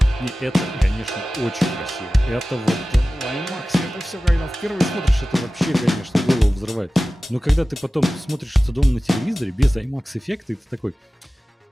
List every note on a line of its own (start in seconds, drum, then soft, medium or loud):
0.01 kick loud
0.01 ride medium
0.27 ride medium
0.55 snare loud
0.55 ride loud
0.82 kick loud
0.82 ride medium
1.08 ride loud
1.35 ride medium
1.61 snare loud
1.61 ride loud
1.89 ride medium
2.15 kick loud
2.15 ride loud
2.41 ride medium
2.68 snare loud
2.68 ride loud
2.94 kick loud
2.94 ride medium
3.21 ride loud
3.47 ride medium
3.74 snare loud
3.74 ride loud
4.01 ride medium
4.27 kick loud
4.27 ride medium
4.54 ride medium
4.80 snare loud
4.80 ride loud
5.07 kick loud
5.07 ride medium
5.34 snare medium
5.61 snare medium
5.74 snare medium
5.88 snare loud
6.15 snare medium
6.29 snare medium
6.41 kick loud
6.41 closed hi-hat medium
6.68 closed hi-hat medium
6.96 snare loud
6.96 closed hi-hat medium
7.23 closed hi-hat medium
7.49 kick medium
7.49 closed hi-hat medium
7.76 closed hi-hat medium
8.03 snare loud
8.03 closed hi-hat medium
8.29 closed hi-hat medium
8.56 kick loud
8.56 closed hi-hat medium
8.83 kick medium
8.83 closed hi-hat medium
9.09 snare loud
9.09 closed hi-hat medium
9.36 closed hi-hat medium
9.62 kick loud
9.62 closed hi-hat loud